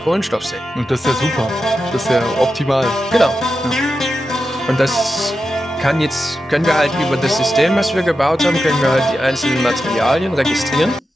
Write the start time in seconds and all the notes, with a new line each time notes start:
Already playing: F2 C3 F3
0.19 F3
0.44 F4
0.77 F2
1.04 B3
1.20 C4
1.33 C3 A3
1.49 G3
1.62 A3
1.77 F3
1.91 F3 G3
2.05 A3
2.20 G3
2.36 A3
2.53 F3
2.82 G3
3.10 F2 A3
3.41 B3
3.69 C3 D4
4.00 C4
4.27 F3 B3
4.59 F4
4.85 F3 A3
5.17 G3
5.42 F2 A3
5.47 F4
5.77 F4
6.00 C3
6.06 F4
6.58 F3
6.64 G3
6.92 F3
7.16 F3
7.22 A3
7.54 F4
7.73 F2
8.29 C3
8.39 D4
8.54 C4
8.69 B3
8.84 F3 G3
8.97 A3
9.27 F4
9.43 F3 D4
9.56 C4
9.69 B3
9.84 G3
10.00 F2 A3
10.45 D4
10.59 C3 C4
10.72 B3
10.85 G3